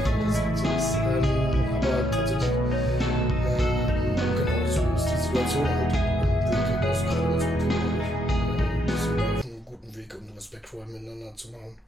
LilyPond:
<<
  \new Staff \with { instrumentName = "Soft synth lead" } { \time 4/4 \key e \major \tempo 4 = 102 dis''4 e''4 dis''4 cis''4 | b'8 cis''8 dis''2 b'8 cis''8 | dis''4 fis''4 e''4. cis''8 | b'4. r4. b'8 cis''8 | }
  \new Staff \with { instrumentName = "Clean electric guitar" } { \time 4/4 \key e \major a8 e'8 gis'8 e'8 gis'8 e'8 cis'8 gis'8 | b,8 dis'8 a'8 dis'8 a'8 dis'8 b8 a'8 | e8 dis'8 gis'8 dis'8 gis'4 b8 gis'8 | e8 dis'8 gis'8 dis'8 gis'8 dis'8 b8 gis'8 | }
  \new Staff \with { instrumentName = "String machine" } { \clef bass \time 4/4 \key e \major <cis e a e'>1 | <dis fis b fis'>1 | <b, e gis b gis'>1~ | <b, e gis b gis'>1 | }
  \new Staff \with { instrumentName = "Picked electric bass" } { \clef bass \time 4/4 \key e \major a,,4. a,,4 b,,8 cis,8 a,,8 | b,,8. b,,4.~ b,,16 fis,,4 dis,8 | e,,4. e,,4 fis,,8 gis,,8 fis,,8 | e,,8. e,,4.~ e,,16 b,,4 gis,,8 | }
  \new DrumStaff \with { instrumentName = "Drums" } \drummode { \time 4/4 <hh bd>4 <hh sn>4 <hh bd>8 bd8 <hh sn>4 | hh4 <hh sn>8 bd8 <hh bd>8 bd8 <hh sn>4 | <hh bd>4 <hh sn>4 <hh bd>8 bd8 <hh sn>4 | hh4 <hh sn>4 <hh bd>8 bd8 <hh sn>4 | }
>>